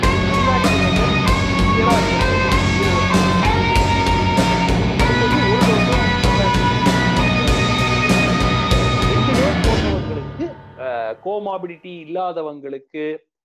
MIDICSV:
0, 0, Header, 1, 5, 480
1, 0, Start_track
1, 0, Tempo, 619835
1, 29, Time_signature, 4, 2, 24, 8
1, 9587, End_track
2, 0, Start_track
2, 0, Title_t, "Lead electric guitar"
2, 0, Program_c, 0, 29
2, 24, Note_on_c, 0, 73, 101
2, 350, Note_off_c, 0, 73, 0
2, 350, Note_on_c, 0, 72, 101
2, 476, Note_off_c, 0, 72, 0
2, 501, Note_on_c, 0, 75, 108
2, 975, Note_off_c, 0, 75, 0
2, 978, Note_on_c, 0, 73, 100
2, 1455, Note_on_c, 0, 70, 93
2, 1478, Note_off_c, 0, 73, 0
2, 1696, Note_on_c, 0, 72, 92
2, 1709, Note_off_c, 0, 70, 0
2, 1926, Note_off_c, 0, 72, 0
2, 1929, Note_on_c, 0, 73, 96
2, 2389, Note_off_c, 0, 73, 0
2, 2408, Note_on_c, 0, 72, 87
2, 2654, Note_on_c, 0, 70, 89
2, 2667, Note_off_c, 0, 72, 0
2, 3591, Note_off_c, 0, 70, 0
2, 3875, Note_on_c, 0, 71, 102
2, 4120, Note_off_c, 0, 71, 0
2, 4128, Note_on_c, 0, 71, 96
2, 4357, Note_on_c, 0, 75, 100
2, 4366, Note_off_c, 0, 71, 0
2, 4590, Note_on_c, 0, 71, 95
2, 4601, Note_off_c, 0, 75, 0
2, 5280, Note_off_c, 0, 71, 0
2, 5323, Note_on_c, 0, 71, 89
2, 5541, Note_off_c, 0, 71, 0
2, 5574, Note_on_c, 0, 75, 94
2, 7211, Note_off_c, 0, 75, 0
2, 9587, End_track
3, 0, Start_track
3, 0, Title_t, "Distorted electric guitar"
3, 0, Program_c, 1, 30
3, 22, Note_on_c, 1, 42, 90
3, 31, Note_on_c, 1, 49, 94
3, 34, Note_on_c, 1, 54, 102
3, 736, Note_off_c, 1, 49, 0
3, 741, Note_off_c, 1, 54, 0
3, 744, Note_on_c, 1, 54, 89
3, 752, Note_on_c, 1, 49, 81
3, 758, Note_off_c, 1, 42, 0
3, 761, Note_on_c, 1, 42, 74
3, 1456, Note_off_c, 1, 49, 0
3, 1461, Note_off_c, 1, 42, 0
3, 1470, Note_on_c, 1, 42, 83
3, 1485, Note_on_c, 1, 49, 83
3, 1486, Note_off_c, 1, 54, 0
3, 1490, Note_on_c, 1, 54, 90
3, 1930, Note_off_c, 1, 42, 0
3, 1939, Note_off_c, 1, 49, 0
3, 1939, Note_on_c, 1, 42, 95
3, 1948, Note_on_c, 1, 49, 98
3, 1954, Note_off_c, 1, 54, 0
3, 1957, Note_on_c, 1, 54, 110
3, 2650, Note_off_c, 1, 42, 0
3, 2655, Note_off_c, 1, 49, 0
3, 2657, Note_off_c, 1, 54, 0
3, 2661, Note_on_c, 1, 54, 89
3, 2674, Note_on_c, 1, 49, 81
3, 2676, Note_on_c, 1, 42, 77
3, 3373, Note_off_c, 1, 42, 0
3, 3378, Note_off_c, 1, 49, 0
3, 3383, Note_on_c, 1, 42, 84
3, 3386, Note_on_c, 1, 49, 91
3, 3390, Note_off_c, 1, 54, 0
3, 3393, Note_on_c, 1, 54, 94
3, 3852, Note_off_c, 1, 42, 0
3, 3854, Note_off_c, 1, 49, 0
3, 3860, Note_on_c, 1, 47, 103
3, 3865, Note_off_c, 1, 54, 0
3, 3869, Note_on_c, 1, 54, 101
3, 3876, Note_on_c, 1, 59, 99
3, 4584, Note_off_c, 1, 59, 0
3, 4588, Note_on_c, 1, 59, 90
3, 4589, Note_off_c, 1, 54, 0
3, 4592, Note_on_c, 1, 54, 87
3, 4598, Note_off_c, 1, 47, 0
3, 4601, Note_on_c, 1, 47, 70
3, 5294, Note_off_c, 1, 47, 0
3, 5295, Note_off_c, 1, 59, 0
3, 5297, Note_off_c, 1, 54, 0
3, 5303, Note_on_c, 1, 47, 85
3, 5316, Note_on_c, 1, 54, 90
3, 5318, Note_on_c, 1, 59, 87
3, 5769, Note_off_c, 1, 47, 0
3, 5778, Note_on_c, 1, 47, 99
3, 5780, Note_off_c, 1, 54, 0
3, 5780, Note_off_c, 1, 59, 0
3, 5791, Note_on_c, 1, 54, 100
3, 5795, Note_on_c, 1, 59, 103
3, 6490, Note_off_c, 1, 47, 0
3, 6495, Note_off_c, 1, 59, 0
3, 6497, Note_off_c, 1, 54, 0
3, 6504, Note_on_c, 1, 59, 102
3, 6515, Note_on_c, 1, 54, 86
3, 6525, Note_on_c, 1, 47, 83
3, 7213, Note_off_c, 1, 59, 0
3, 7218, Note_off_c, 1, 54, 0
3, 7223, Note_off_c, 1, 47, 0
3, 7237, Note_on_c, 1, 47, 75
3, 7240, Note_on_c, 1, 54, 82
3, 7249, Note_on_c, 1, 59, 97
3, 7460, Note_on_c, 1, 39, 106
3, 7464, Note_off_c, 1, 54, 0
3, 7465, Note_off_c, 1, 47, 0
3, 7467, Note_on_c, 1, 51, 105
3, 7468, Note_on_c, 1, 46, 97
3, 7480, Note_off_c, 1, 59, 0
3, 7657, Note_off_c, 1, 39, 0
3, 7660, Note_off_c, 1, 51, 0
3, 7661, Note_off_c, 1, 46, 0
3, 9587, End_track
4, 0, Start_track
4, 0, Title_t, "Fingered electric bass"
4, 0, Program_c, 2, 33
4, 27, Note_on_c, 2, 30, 99
4, 195, Note_off_c, 2, 30, 0
4, 264, Note_on_c, 2, 30, 90
4, 434, Note_off_c, 2, 30, 0
4, 504, Note_on_c, 2, 30, 92
4, 674, Note_off_c, 2, 30, 0
4, 747, Note_on_c, 2, 37, 87
4, 916, Note_off_c, 2, 37, 0
4, 990, Note_on_c, 2, 30, 98
4, 1157, Note_off_c, 2, 30, 0
4, 1229, Note_on_c, 2, 30, 89
4, 1397, Note_off_c, 2, 30, 0
4, 1465, Note_on_c, 2, 30, 97
4, 1634, Note_off_c, 2, 30, 0
4, 1713, Note_on_c, 2, 30, 87
4, 1880, Note_off_c, 2, 30, 0
4, 1949, Note_on_c, 2, 30, 100
4, 2117, Note_off_c, 2, 30, 0
4, 2194, Note_on_c, 2, 30, 95
4, 2360, Note_off_c, 2, 30, 0
4, 2426, Note_on_c, 2, 30, 100
4, 2596, Note_off_c, 2, 30, 0
4, 2672, Note_on_c, 2, 30, 92
4, 2839, Note_off_c, 2, 30, 0
4, 2908, Note_on_c, 2, 30, 95
4, 3077, Note_off_c, 2, 30, 0
4, 3146, Note_on_c, 2, 30, 93
4, 3316, Note_off_c, 2, 30, 0
4, 3388, Note_on_c, 2, 34, 95
4, 3557, Note_off_c, 2, 34, 0
4, 3630, Note_on_c, 2, 34, 95
4, 3798, Note_off_c, 2, 34, 0
4, 3869, Note_on_c, 2, 35, 103
4, 4037, Note_off_c, 2, 35, 0
4, 4109, Note_on_c, 2, 35, 97
4, 4278, Note_off_c, 2, 35, 0
4, 4350, Note_on_c, 2, 35, 97
4, 4518, Note_off_c, 2, 35, 0
4, 4590, Note_on_c, 2, 30, 91
4, 4758, Note_off_c, 2, 30, 0
4, 4827, Note_on_c, 2, 35, 99
4, 4996, Note_off_c, 2, 35, 0
4, 5070, Note_on_c, 2, 35, 94
4, 5238, Note_off_c, 2, 35, 0
4, 5304, Note_on_c, 2, 35, 99
4, 5475, Note_off_c, 2, 35, 0
4, 5550, Note_on_c, 2, 35, 89
4, 5718, Note_off_c, 2, 35, 0
4, 5792, Note_on_c, 2, 35, 93
4, 5960, Note_off_c, 2, 35, 0
4, 6030, Note_on_c, 2, 35, 88
4, 6199, Note_off_c, 2, 35, 0
4, 6274, Note_on_c, 2, 35, 97
4, 6441, Note_off_c, 2, 35, 0
4, 6505, Note_on_c, 2, 35, 90
4, 6675, Note_off_c, 2, 35, 0
4, 6743, Note_on_c, 2, 35, 97
4, 6914, Note_off_c, 2, 35, 0
4, 6989, Note_on_c, 2, 35, 90
4, 7157, Note_off_c, 2, 35, 0
4, 7223, Note_on_c, 2, 39, 94
4, 7394, Note_off_c, 2, 39, 0
4, 7467, Note_on_c, 2, 27, 90
4, 7691, Note_off_c, 2, 27, 0
4, 9587, End_track
5, 0, Start_track
5, 0, Title_t, "Drums"
5, 27, Note_on_c, 9, 36, 107
5, 27, Note_on_c, 9, 49, 76
5, 104, Note_off_c, 9, 36, 0
5, 104, Note_off_c, 9, 49, 0
5, 261, Note_on_c, 9, 49, 60
5, 339, Note_off_c, 9, 49, 0
5, 493, Note_on_c, 9, 49, 85
5, 497, Note_on_c, 9, 38, 122
5, 570, Note_off_c, 9, 49, 0
5, 574, Note_off_c, 9, 38, 0
5, 625, Note_on_c, 9, 38, 34
5, 702, Note_off_c, 9, 38, 0
5, 742, Note_on_c, 9, 49, 62
5, 746, Note_on_c, 9, 36, 75
5, 819, Note_off_c, 9, 49, 0
5, 823, Note_off_c, 9, 36, 0
5, 986, Note_on_c, 9, 49, 86
5, 989, Note_on_c, 9, 36, 116
5, 1064, Note_off_c, 9, 49, 0
5, 1066, Note_off_c, 9, 36, 0
5, 1230, Note_on_c, 9, 36, 80
5, 1230, Note_on_c, 9, 49, 61
5, 1308, Note_off_c, 9, 36, 0
5, 1308, Note_off_c, 9, 49, 0
5, 1472, Note_on_c, 9, 49, 92
5, 1476, Note_on_c, 9, 38, 124
5, 1549, Note_off_c, 9, 49, 0
5, 1553, Note_off_c, 9, 38, 0
5, 1710, Note_on_c, 9, 36, 80
5, 1711, Note_on_c, 9, 49, 65
5, 1788, Note_off_c, 9, 36, 0
5, 1789, Note_off_c, 9, 49, 0
5, 1948, Note_on_c, 9, 49, 90
5, 1949, Note_on_c, 9, 36, 109
5, 2025, Note_off_c, 9, 49, 0
5, 2026, Note_off_c, 9, 36, 0
5, 2187, Note_on_c, 9, 49, 64
5, 2265, Note_off_c, 9, 49, 0
5, 2429, Note_on_c, 9, 49, 86
5, 2432, Note_on_c, 9, 38, 119
5, 2506, Note_off_c, 9, 49, 0
5, 2510, Note_off_c, 9, 38, 0
5, 2557, Note_on_c, 9, 38, 35
5, 2634, Note_off_c, 9, 38, 0
5, 2671, Note_on_c, 9, 36, 74
5, 2671, Note_on_c, 9, 49, 59
5, 2748, Note_off_c, 9, 36, 0
5, 2748, Note_off_c, 9, 49, 0
5, 2908, Note_on_c, 9, 36, 113
5, 2909, Note_on_c, 9, 49, 85
5, 2986, Note_off_c, 9, 36, 0
5, 2986, Note_off_c, 9, 49, 0
5, 3147, Note_on_c, 9, 49, 59
5, 3148, Note_on_c, 9, 36, 81
5, 3225, Note_off_c, 9, 49, 0
5, 3226, Note_off_c, 9, 36, 0
5, 3385, Note_on_c, 9, 49, 85
5, 3389, Note_on_c, 9, 38, 122
5, 3463, Note_off_c, 9, 49, 0
5, 3466, Note_off_c, 9, 38, 0
5, 3628, Note_on_c, 9, 36, 83
5, 3629, Note_on_c, 9, 49, 60
5, 3706, Note_off_c, 9, 36, 0
5, 3706, Note_off_c, 9, 49, 0
5, 3867, Note_on_c, 9, 49, 79
5, 3868, Note_on_c, 9, 36, 118
5, 3944, Note_off_c, 9, 49, 0
5, 3946, Note_off_c, 9, 36, 0
5, 4108, Note_on_c, 9, 49, 57
5, 4185, Note_off_c, 9, 49, 0
5, 4343, Note_on_c, 9, 49, 85
5, 4347, Note_on_c, 9, 38, 122
5, 4421, Note_off_c, 9, 49, 0
5, 4424, Note_off_c, 9, 38, 0
5, 4472, Note_on_c, 9, 38, 34
5, 4550, Note_off_c, 9, 38, 0
5, 4585, Note_on_c, 9, 49, 59
5, 4589, Note_on_c, 9, 36, 78
5, 4662, Note_off_c, 9, 49, 0
5, 4667, Note_off_c, 9, 36, 0
5, 4827, Note_on_c, 9, 49, 84
5, 4830, Note_on_c, 9, 36, 117
5, 4905, Note_off_c, 9, 49, 0
5, 4907, Note_off_c, 9, 36, 0
5, 5063, Note_on_c, 9, 49, 64
5, 5069, Note_on_c, 9, 36, 78
5, 5141, Note_off_c, 9, 49, 0
5, 5146, Note_off_c, 9, 36, 0
5, 5309, Note_on_c, 9, 49, 88
5, 5313, Note_on_c, 9, 38, 117
5, 5387, Note_off_c, 9, 49, 0
5, 5391, Note_off_c, 9, 38, 0
5, 5546, Note_on_c, 9, 49, 62
5, 5551, Note_on_c, 9, 36, 75
5, 5624, Note_off_c, 9, 49, 0
5, 5628, Note_off_c, 9, 36, 0
5, 5787, Note_on_c, 9, 49, 87
5, 5789, Note_on_c, 9, 36, 109
5, 5864, Note_off_c, 9, 49, 0
5, 5867, Note_off_c, 9, 36, 0
5, 6027, Note_on_c, 9, 49, 66
5, 6104, Note_off_c, 9, 49, 0
5, 6266, Note_on_c, 9, 49, 92
5, 6270, Note_on_c, 9, 38, 114
5, 6343, Note_off_c, 9, 49, 0
5, 6347, Note_off_c, 9, 38, 0
5, 6395, Note_on_c, 9, 38, 33
5, 6473, Note_off_c, 9, 38, 0
5, 6509, Note_on_c, 9, 36, 73
5, 6509, Note_on_c, 9, 49, 62
5, 6586, Note_off_c, 9, 36, 0
5, 6586, Note_off_c, 9, 49, 0
5, 6745, Note_on_c, 9, 49, 93
5, 6747, Note_on_c, 9, 36, 124
5, 6822, Note_off_c, 9, 49, 0
5, 6825, Note_off_c, 9, 36, 0
5, 6987, Note_on_c, 9, 36, 83
5, 6987, Note_on_c, 9, 49, 65
5, 7064, Note_off_c, 9, 36, 0
5, 7065, Note_off_c, 9, 49, 0
5, 7229, Note_on_c, 9, 38, 67
5, 7306, Note_off_c, 9, 38, 0
5, 7463, Note_on_c, 9, 57, 89
5, 7465, Note_on_c, 9, 36, 103
5, 7541, Note_off_c, 9, 57, 0
5, 7542, Note_off_c, 9, 36, 0
5, 9587, End_track
0, 0, End_of_file